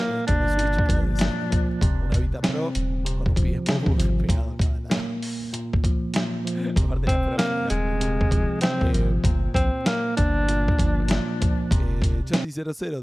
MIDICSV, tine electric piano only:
0, 0, Header, 1, 2, 480
1, 0, Start_track
1, 0, Tempo, 618557
1, 1409, Time_signature, 4, 2, 24, 8
1, 9662, End_track
2, 0, Start_track
2, 0, Title_t, "Tine electric piano"
2, 0, Program_c, 0, 4
2, 0, Control_c, 0, 64, 127
2, 0, Note_on_c, 0, 46, 92
2, 0, Note_on_c, 0, 58, 92
2, 439, Note_off_c, 0, 46, 0
2, 448, Note_on_c, 0, 46, 81
2, 691, Note_on_c, 0, 53, 77
2, 913, Note_off_c, 0, 46, 0
2, 923, Note_on_c, 0, 46, 84
2, 1155, Note_off_c, 0, 53, 0
2, 1164, Note_on_c, 0, 53, 81
2, 1165, Note_off_c, 0, 58, 0
2, 1406, Note_off_c, 0, 46, 0
2, 1407, Note_off_c, 0, 53, 0
2, 1412, Note_on_c, 0, 48, 98
2, 1418, Control_c, 0, 64, 0
2, 1541, Control_c, 0, 64, 127
2, 1885, Note_on_c, 0, 60, 99
2, 2359, Note_off_c, 0, 48, 0
2, 2369, Note_on_c, 0, 48, 91
2, 2611, Note_on_c, 0, 53, 88
2, 2836, Note_off_c, 0, 48, 0
2, 2845, Note_on_c, 0, 48, 85
2, 3077, Note_off_c, 0, 53, 0
2, 3087, Note_off_c, 0, 60, 0
2, 3087, Note_on_c, 0, 53, 80
2, 3327, Note_off_c, 0, 48, 0
2, 3328, Note_off_c, 0, 53, 0
2, 3333, Note_on_c, 0, 46, 92
2, 3340, Control_c, 0, 64, 0
2, 3488, Control_c, 0, 64, 127
2, 3800, Note_on_c, 0, 58, 96
2, 4280, Note_off_c, 0, 46, 0
2, 4289, Note_on_c, 0, 46, 84
2, 4532, Note_on_c, 0, 53, 76
2, 4755, Note_off_c, 0, 46, 0
2, 4765, Note_on_c, 0, 46, 85
2, 4997, Note_off_c, 0, 53, 0
2, 5005, Note_off_c, 0, 58, 0
2, 5006, Note_on_c, 0, 53, 76
2, 5247, Note_off_c, 0, 46, 0
2, 5248, Note_off_c, 0, 53, 0
2, 5254, Note_on_c, 0, 48, 96
2, 5260, Control_c, 0, 64, 0
2, 5373, Control_c, 0, 64, 127
2, 5727, Note_on_c, 0, 60, 96
2, 6201, Note_off_c, 0, 48, 0
2, 6210, Note_on_c, 0, 48, 86
2, 6454, Note_on_c, 0, 53, 85
2, 6677, Note_off_c, 0, 48, 0
2, 6686, Note_on_c, 0, 48, 81
2, 6920, Note_off_c, 0, 53, 0
2, 6928, Note_off_c, 0, 60, 0
2, 6929, Note_on_c, 0, 53, 83
2, 7168, Note_off_c, 0, 48, 0
2, 7169, Note_off_c, 0, 53, 0
2, 7175, Note_on_c, 0, 46, 94
2, 7179, Control_c, 0, 64, 0
2, 7306, Control_c, 0, 64, 127
2, 7643, Note_on_c, 0, 58, 97
2, 8121, Note_off_c, 0, 46, 0
2, 8130, Note_on_c, 0, 46, 81
2, 8372, Note_on_c, 0, 53, 77
2, 8595, Note_off_c, 0, 46, 0
2, 8604, Note_on_c, 0, 46, 83
2, 8836, Note_off_c, 0, 53, 0
2, 8846, Note_off_c, 0, 58, 0
2, 8846, Note_on_c, 0, 53, 80
2, 9087, Note_off_c, 0, 46, 0
2, 9087, Note_off_c, 0, 53, 0
2, 9093, Note_on_c, 0, 48, 96
2, 9098, Control_c, 0, 64, 0
2, 9226, Control_c, 0, 64, 127
2, 9565, Note_on_c, 0, 60, 94
2, 9662, Note_off_c, 0, 48, 0
2, 9662, Note_off_c, 0, 60, 0
2, 9662, End_track
0, 0, End_of_file